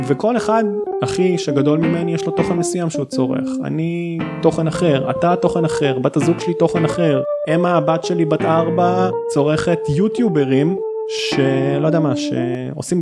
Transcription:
Already playing: hollow-body jazz guitar D3 A3 C4 F#4
0.38 tonewheel organ G#4
0.87 tonewheel organ F#4
0.92 tonewheel organ G4
1.48 tonewheel organ D4
1.83 hollow-body jazz guitar G2 F3 A#3 D4, tonewheel organ C4
2.02 tonewheel organ G4
2.38 hollow-body jazz guitar G2 F3 A#3 D4
2.58 tonewheel organ F4
2.94 tonewheel organ D4
3.12 tonewheel organ C4
4.19 hollow-body jazz guitar F2 D#3 A3 C4
4.74 tonewheel organ C5
5.31 tonewheel organ A#4
5.85 tonewheel organ G4
6.21 hollow-body jazz guitar A#2 F3 A3 D4, tonewheel organ F4
6.40 tonewheel organ A4
6.76 hollow-body jazz guitar A#2 F3 A3 D4
6.89 tonewheel organ C#5
6.94 tonewheel organ D5
7.50 tonewheel organ C5
8.04 tonewheel organ G#4
8.40 hollow-body jazz guitar A#2 F3 G#3 D4, tonewheel organ G4
8.57 tonewheel organ A#4
9.13 tonewheel organ A#4
9.68 tonewheel organ A4
10.17 tonewheel organ F#4 G4
10.77 tonewheel organ A4
11.32 hollow-body jazz guitar D#3 A3 D4 G4, tonewheel organ F4
11.87 tonewheel organ D4
12.36 tonewheel organ E4
12.41 tonewheel organ F4

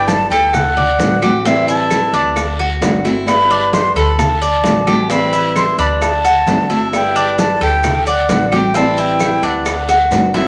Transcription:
Already playing: upright bass G1, nylon-string guitar G3 B3 E4, cuban tres D4
0.07 flute A5, high bongo, high conga, short guiro, maracas
0.30 upright bass D2, cuban tres A4, flute G5, high bongo, high conga, short guiro, maracas
0.53 flute F#5, muted nylon-string guitar stroke, high bongo, high conga, low conga, long guiro, claves, maracas
0.77 cuban tres D5, high conga, low conga
0.99 upright bass A1, nylon-string guitar D3 A3 C4 F#4, high bongo, low bongo, high conga, short guiro, maracas
1.22 nylon-string guitar A3 C4 F#4, cuban tres G4, high bongo, high conga, short guiro, claves, maracas
1.44 nylon-string guitar E3 G3 C4 E4, cuban tres C4, flute E5, high bongo, high conga, long guiro, maracas
1.68 cuban tres E4, flute A5, high bongo, high conga, maracas
1.90 high bongo, high conga, short guiro, claves, maracas
2.13 upright bass D2, cuban tres D4, high conga, short guiro, maracas
2.35 muted nylon-string guitar stroke, high bongo, high conga, long guiro, claves, maracas
2.59 cuban tres F#4, high bongo, high conga
2.81 upright bass G1, nylon-string guitar D3 A3 C4 F#4, high bongo, low bongo, high conga, short guiro, maracas
3.05 nylon-string guitar A3 C4 F#4, cuban tres E4, high bongo, short guiro, maracas
3.26 nylon-string guitar G3 B3 E4, flute B5, high bongo, high conga, long guiro, claves, maracas
3.50 cuban tres D4, high bongo, high conga
3.73 flute C6, high bongo, high conga, short guiro, maracas
3.95 upright bass D2, cuban tres A4, flute B5, high bongo, high conga, short guiro, maracas
4.18 flute A5, muted nylon-string guitar stroke, high bongo, high conga, low conga, long guiro, claves, maracas
4.42 cuban tres D5, high conga, maracas
4.63 upright bass A1, nylon-string guitar D3 A3 C4 F#4, high bongo, low bongo, high conga, short guiro, maracas
4.87 nylon-string guitar A3 C4 F#4, cuban tres G4, high bongo, high conga, short guiro, claves, maracas
5.09 nylon-string guitar E3 G3 C4 E4, cuban tres C4, flute B5, high bongo, long guiro, maracas
5.33 cuban tres E4, high bongo, high conga, maracas
5.56 flute C6, high bongo, high conga, short guiro, claves, maracas
5.78 upright bass D2, cuban tres D4, flute B5, high conga, short guiro, maracas
6.01 flute A5, muted nylon-string guitar stroke, high bongo, high conga, long guiro, claves, maracas
6.25 cuban tres F#4, high bongo, high conga, maracas
6.46 upright bass G1, nylon-string guitar D3 A3 C4 F#4, high bongo, low bongo, high conga, short guiro, maracas
6.70 nylon-string guitar A3 C4 F#4, cuban tres E4, high bongo, short guiro, maracas
6.92 nylon-string guitar G3 B3 E4, flute G5, high bongo, high conga, long guiro, claves, maracas
7.16 cuban tres D4, high bongo, high conga, maracas
7.38 flute A5, high bongo, high conga, short guiro, maracas
7.60 upright bass D2, cuban tres A4, flute G5, high bongo, high conga, short guiro, maracas
7.83 muted nylon-string guitar stroke, high bongo, high conga, low conga, long guiro, claves, maracas
8.06 cuban tres D5, flute F#5, high conga, maracas
8.29 upright bass A1, nylon-string guitar D3 A3 C4 F#4, high bongo, low bongo, high conga, short guiro, maracas
8.52 nylon-string guitar A3 C4 F#4, cuban tres G4, flute G5, high bongo, high conga, short guiro, claves, maracas
8.74 nylon-string guitar E3 G3 C4 E4, cuban tres C4, flute A5, high bongo, high conga, long guiro, maracas
8.97 cuban tres E4, flute G5, high bongo, high conga, maracas
9.20 high bongo, high conga, short guiro, claves, maracas
9.43 upright bass D2, cuban tres D4, flute F#5, high conga, short guiro, maracas
9.65 muted nylon-string guitar stroke, high bongo, high conga, long guiro, claves, maracas
9.89 cuban tres F#4, high bongo, high conga, maracas
10.11 upright bass G1, nylon-string guitar D3 A3 C4 F#4, low bongo, high conga, short guiro, maracas
10.34 nylon-string guitar A3 C4 F#4, cuban tres E4, flute E5, low bongo, high conga, short guiro, maracas

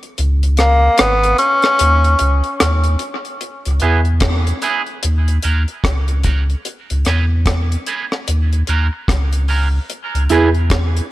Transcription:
0.03 closed hi-hat
0.18 sub bass C#2, closed hi-hat
0.43 closed hi-hat
0.57 tenor saxophone A#3, cross-stick, closed hi-hat
0.98 sub bass G#1, tenor saxophone B3, cross-stick, closed hi-hat
1.24 closed hi-hat
1.38 tenor saxophone C#4, closed hi-hat
1.62 cross-stick, closed hi-hat
1.79 sub bass D#2, closed hi-hat
2.04 closed hi-hat
2.19 sub bass C#2, closed hi-hat
2.44 closed hi-hat
2.60 sub bass D#2, cross-stick, closed hi-hat
2.84 closed hi-hat
2.99 closed hi-hat
3.25 closed hi-hat
3.41 closed hi-hat
3.65 sub bass C#2, closed hi-hat
3.80 sub bass E2, clean electric guitar B3 E4 G#4, closed hi-hat
4.05 closed hi-hat
4.20 kick, cross-stick, closed hi-hat
4.47 closed hi-hat
4.62 clean electric guitar B3 E4 G#4, closed hi-hat
4.86 closed hi-hat
5.03 sub bass D#2, closed hi-hat
5.28 closed hi-hat
5.42 sub bass D#2, clean electric guitar C#4 F#4 A#4, closed hi-hat
5.68 closed hi-hat
5.84 sub bass C#2, kick, cross-stick, closed hi-hat
6.08 closed hi-hat
6.24 clean electric guitar C#4 F#4 A#4, kick, closed hi-hat
6.50 closed hi-hat
6.65 closed hi-hat
6.90 sub bass C#2, closed hi-hat
7.05 sub bass E2, clean electric guitar E4 G#4 B4, cross-stick, closed hi-hat
7.46 kick, cross-stick, closed hi-hat
7.72 closed hi-hat
7.86 clean electric guitar E4 G#4 B4, closed hi-hat
8.12 cross-stick
8.28 sub bass D#2, closed hi-hat
8.53 closed hi-hat
8.67 sub bass D#2, clean electric guitar C#4 F#4 A#4, closed hi-hat
8.93 muted clean electric guitar stroke
9.08 sub bass C#2, kick, cross-stick, closed hi-hat
9.33 closed hi-hat
9.48 clean electric guitar C#4 F#4 A#4, open hi-hat
9.90 closed hi-hat
10.15 sub bass C#2, closed hi-hat
10.29 sub bass E2, clean electric guitar E4 G#4 B4, closed hi-hat
10.55 closed hi-hat
10.70 kick, cross-stick, closed hi-hat
10.97 closed hi-hat

